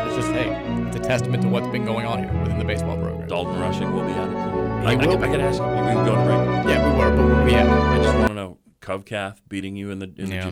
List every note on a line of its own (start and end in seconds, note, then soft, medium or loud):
0.00 0.46 D#4 medium
0.00 0.11 A4 medium
0.00 0.46 D#6 medium
0.10 0.58 A#1 medium
0.10 0.29 F#4 medium
0.10 0.27 C#5 medium
0.10 0.27 E5 medium
0.28 0.47 E4 medium
0.28 0.45 C#5 soft
0.28 0.44 E5 soft
0.45 0.65 C#4 medium
0.45 1.73 F#4 medium
0.45 0.62 C#5 soft
0.45 0.53 C#5 medium
0.45 0.62 E5 soft
0.45 0.53 E5 medium
0.45 0.65 C#6 medium
0.63 1.12 A#1 medium
0.63 0.83 A#3 medium
0.63 0.81 C#5 soft
0.63 0.82 E5 soft
0.63 0.71 A#5 medium
0.82 0.99 C#5 soft
0.82 0.99 E5 soft
1.00 1.18 C#5 soft
1.00 1.07 C#5 medium
1.00 1.18 E5 soft
1.00 1.07 E5 medium
1.18 1.69 B1 medium
1.18 1.69 B2 medium
1.18 1.69 B4 medium
1.18 1.69 D#5 medium
1.36 1.53 F#3 medium
1.36 1.44 F#5 medium
1.54 1.73 B3 medium
1.54 1.61 B4 soft
1.54 1.61 D#5 medium
1.54 1.73 B5 medium
1.73 2.29 B1 soft
1.73 2.10 G#3 medium
1.73 2.29 G#4 soft
1.73 2.29 G#4 medium
1.73 2.29 D#5 soft
1.73 2.10 G#5 medium
2.11 2.30 F#3 medium
2.11 2.18 B4 soft
2.11 2.18 D#5 soft
2.11 2.30 F#5 soft
2.30 2.84 E2 medium
2.30 3.26 E2 soft
2.30 2.87 E3 soft
2.30 3.24 G#4 soft
2.30 3.15 G#4 soft
2.30 3.26 E5 soft
2.30 2.88 E5 soft
2.70 2.76 G#4 soft
2.70 2.76 E5 soft
2.89 3.06 B4 soft
3.07 3.26 A4 soft
3.26 3.45 G#4 soft
3.44 4.54 F#1 medium
3.44 4.48 F#1 medium
3.44 4.49 F#2 medium
3.44 3.53 F#3 soft
3.44 4.49 A3 medium
3.44 5.55 C#4 medium
3.44 5.55 F#4 medium
3.44 4.49 F#4 medium
3.44 4.48 A4 medium
3.44 3.79 A4 medium
3.44 3.78 C#5 medium
3.44 3.53 A5 soft
3.44 3.51 C#6 soft
3.62 3.71 F#3 soft
3.62 3.70 A5 soft
3.62 3.69 C#6 soft
3.81 3.89 F#3 soft
3.81 3.99 B4 medium
3.81 3.88 D5 medium
3.81 3.89 A5 soft
3.81 3.88 C#6 soft
3.98 4.07 F#3 soft
3.98 4.33 A4 medium
3.98 4.34 C#5 medium
3.98 4.07 A5 soft
3.98 4.06 C#6 soft
4.16 4.25 F#3 medium
4.16 4.25 A5 soft
4.16 4.24 C#6 soft
4.34 4.43 F#3 soft
4.34 4.52 A4 medium
4.34 4.53 C#5 medium
4.34 4.42 A5 soft
4.34 4.41 C#6 soft
4.52 5.58 A1 medium
4.52 5.59 A1 medium
4.52 5.59 A2 medium
4.52 4.60 F#3 medium
4.52 6.61 F#3 medium
4.52 5.56 C#4 medium
4.52 6.63 F#4 medium
4.52 4.87 F#4 medium
4.52 4.88 A4 medium
4.52 4.60 A5 medium
4.52 4.58 C#6 medium
4.69 4.78 F#3 soft
4.69 4.78 A5 soft
4.69 4.76 C#6 soft
4.88 4.96 F#3 soft
4.88 5.06 E4 medium
4.88 5.06 G#4 medium
4.88 4.96 A5 soft
4.88 4.94 C#6 medium
5.05 5.14 F#3 medium
5.05 5.41 C#4 medium
5.05 5.41 F#4 medium
5.05 5.14 A5 medium
5.05 5.12 C#6 medium
5.23 5.31 F#3 medium
5.23 5.32 A5 soft
5.23 5.31 C#6 medium
5.41 5.49 F#3 soft
5.41 5.59 A4 medium
5.41 5.49 C#5 medium
5.41 5.49 A5 medium
5.41 5.49 C#6 medium
5.59 6.62 B1 medium
5.59 6.63 B2 medium
5.59 5.67 F#3 medium
5.59 6.65 D4 medium
5.59 6.61 D4 medium
5.59 7.65 F#4 medium
5.59 5.67 B4 medium
5.59 5.94 D5 medium
5.59 5.94 F#5 loud
5.59 5.66 D6 medium
5.77 5.85 F#3 medium
5.77 5.85 B4 medium
5.77 5.83 D6 medium
5.94 6.03 F#3 medium
5.94 6.03 B4 medium
5.94 6.12 E5 medium
5.94 6.12 G#5 loud
5.94 6.01 D6 medium
6.12 6.20 F#3 medium
6.12 6.20 B4 medium
6.12 6.46 D5 medium
6.12 6.47 F#5 medium
6.12 6.19 D6 medium
6.29 6.37 F#3 medium
6.29 6.37 B4 medium
6.29 6.37 D6 medium
6.47 6.55 F#3 medium
6.47 6.55 B4 medium
6.47 6.55 D5 medium
6.47 6.65 F#5 loud
6.47 6.54 D6 medium
6.64 8.28 D2 medium
6.64 7.65 F#3 medium
6.64 6.72 F#3 medium
6.64 8.28 B3 medium
6.64 7.67 F#4 medium
6.64 6.73 B4 medium
6.64 6.99 C#5 medium
6.64 6.99 E5 loud
6.64 6.72 F#6 medium
6.82 6.90 F#3 medium
6.82 6.90 B4 medium
6.82 6.90 F#6 medium
7.00 7.08 F#3 medium
7.00 7.17 B4 medium
7.00 7.08 B4 medium
7.00 7.07 D5 loud
7.00 7.07 F#6 medium
7.17 7.25 F#3 medium
7.17 7.51 F#4 medium
7.17 7.51 B4 loud
7.17 7.25 B4 medium
7.17 7.24 F#6 medium
7.34 7.42 F#3 medium
7.34 7.43 B4 medium
7.34 7.43 F#6 medium
7.51 7.59 F#3 medium
7.51 7.60 B4 medium
7.51 7.69 D5 loud
7.51 7.69 F#5 loud
7.51 7.59 F#6 medium
7.68 8.28 A3 medium
7.68 7.77 A3 medium
7.68 8.28 F#4 medium
7.68 8.28 A4 medium
7.68 8.04 B4 medium
7.68 7.77 B4 medium
7.68 8.04 D5 loud
7.68 7.76 F#6 medium
7.86 7.94 A3 medium
7.86 7.94 B4 medium
7.86 7.93 F#6 medium
8.04 8.12 A3 medium
8.04 8.12 B4 medium
8.04 8.22 C#5 loud
8.04 8.22 E5 loud
8.04 8.10 F#6 medium
8.21 8.28 A3 medium
8.21 8.28 B4 loud
8.21 8.28 B4 medium
8.21 8.28 D5 loud
8.21 8.28 F#6 medium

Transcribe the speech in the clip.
It's just, hey, it's a testament to what's been going on here within the baseball program. Dalton Rushing will be added to the wall. He I, will I. I got to ask you. We were going to break. Yeah, we were. But what, what do you have? I just want to know Covcath beating you in the in Yeah.